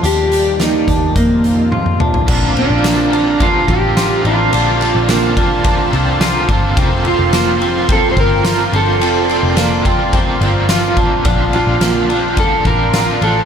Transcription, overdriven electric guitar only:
\new Staff \with { instrumentName = "Overdriven electric guitar" } { \time 4/4 \key bes \major \tempo 4 = 107 r1 | <bes, d bes c' f'>8 <bes c' f'>8 <bes, d bes c' f'>8 <bes c' f'>8 <d bes c' f'>8 <bes c' f'>8 <bes, d bes c' f'>8 <bes c' f'>8 | <bes, d bes c' f'>8 <bes c' f'>8 <bes, d bes c' f'>8 <bes c' f'>8 <d bes c' f'>8 <bes c' f'>8 <bes, d bes c' f'>8 <bes c' f'>8 | <f bes c' f'>8 <bes c' f'>8 <f bes c' f'>8 <bes c' f'>8 <f bes c' f'>8 <bes c' f'>8 <f bes c' f'>8 <bes c' f'>8 |
<f bes c' f'>8 <bes c' f'>8 <f bes c' f'>8 <bes c' f'>8 <f bes c' f'>8 <bes c' f'>8 <f bes c' f'>8 <bes c' f'>8 | <bes, d f c' d'>8 <f c' d'>8 <bes, d f c' d'>8 <f c' d'>8 <d f c' d'>8 <f c' d'>8 <bes, d f c' d'>8 <f c' d'>8 | }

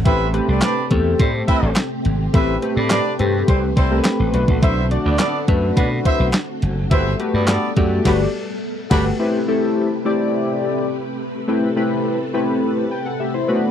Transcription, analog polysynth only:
\new Staff \with { instrumentName = "Analog polysynth" } { \time 4/4 \key a \dorian \tempo 4 = 105 << { r1 | r1 | r1 | r1 |
r1 | r2 r8 <b' g''>16 <a' fis''>16 <g' e''>16 <e' c''>8 r16 | } \\ { <a c' g' b'>16 r16 <a c' g' b'>8. r16 <a c' g' a'>4. r4 | <a c' g' b'>16 r16 <a c' g' b'>8. r16 <a c' g' b'>4 r16 <a c' g' bes' b'>8. <a d' fis' b'>8~ | <a d' fis' b'>16 r16 <a d' fis' d''>8. r16 <a d' fis' b'>4. r4 | <a fis' g' b'>16 r16 <a fis' g' b'>8. r16 <a fis' g' d''>8 <a fis' g' d''>8 r4 <a fis' g' b'>8 |
<a c' e' g' b'>16 r16 <a c' e' g' a'>8. r16 <a c' e' g' d''>4. r4 | <a c' e' g' b'>16 r16 <a c' e' g' b'>8. r16 <a c' e' g' b'>4 r4 <a b cis' d' fis' b'>8 | } >> }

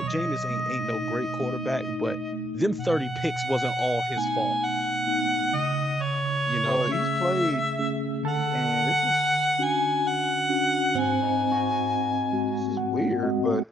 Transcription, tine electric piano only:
\new Staff \with { instrumentName = "Tine electric piano" } { \time 6/8 \key b \mixolydian \tempo 4. = 44 << { r2. | r2. | r2. | r2. |
r2 fis''8 dis''8 | } \\ { b,8 a8 dis'8 a8 dis'8 a8 | b,4. <a b dis'>4 <a b dis'>8 | cis4. <a cis' gis'>4 <a cis' gis'>8 | d4. <cis' d' fis'>4 <cis' d' fis'>8 |
gis,4. <gis bis fis'>4 <gis bis fis'>8 | } >> }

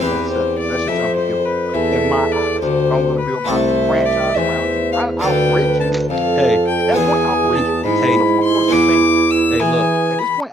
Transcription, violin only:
\new Staff \with { instrumentName = "Violin" } { \time 12/8 \key c \major \tempo 4. = 69 b'8 c''8 d''8 e''8 c''8 b'8 e''4 d''8 c''4 b'8 | \key e \phrygian c''4 d''8 e''4 f''8 g''4 a''8 f''4 g''8 | gis''4 a''8 b''4 c'''8 d'''4 e'''8 gis''4 b''8 | }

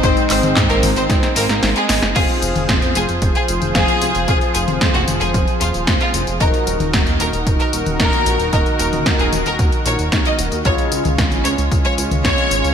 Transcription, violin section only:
\new Staff \with { instrumentName = "Violin section" } { \time 4/4 \key f \phrygian \tempo 4 = 113 <c' c''>8 <c' c''>8. <bes bes'>8 <c' c''>8. <bes bes'>8. <aes aes'>8. | aes'8. r8. aes'8. aes'8. aes'4 | aes'8 aes'8. ges'8 aes'8. f'8. f'8. | bes'8. r8. bes'8. bes'8. bes'4 |
bes'8 bes'8. aes'8 bes'8. des''8. ees''8. | des''8. r8. des''8. des''8. des''4 | }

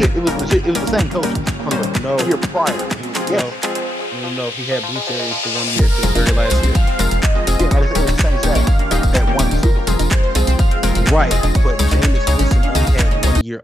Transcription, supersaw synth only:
\new Staff \with { instrumentName = "Supersaw synth" } { \time 4/4 \key f \minor \tempo 4 = 125 r1 | r1 | r1 | bes'4 c''4 f''4 ees''4 |
des''4 des''4 f''4 g''8. r16 | bes'4 c''4 f''4 ees''4 | des''4 des''4 f''4 ees''4 | }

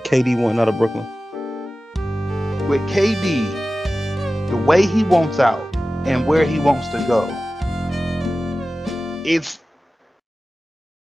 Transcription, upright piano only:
\new Staff \with { instrumentName = "Upright piano" } { \time 3/4 \key g \minor \tempo 4 = 95 r4 <bes d' g'>8 r8 <bes d' g'>8 r8 | r4 <bes d' g'>8 r8 <bes d' g'>8 r8 | r4 <bes d' f'>8 r8 <bes d' g'>8 r8 | r4 <a c' f'>8 r8 <a c' g'>8 r8 |
r4 <a c' f'>8 r8 <a c' f'>8 r8 | }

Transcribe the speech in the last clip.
KD wanting out of Brooklyn. With KD, the way he wants out and where he wants to go, it's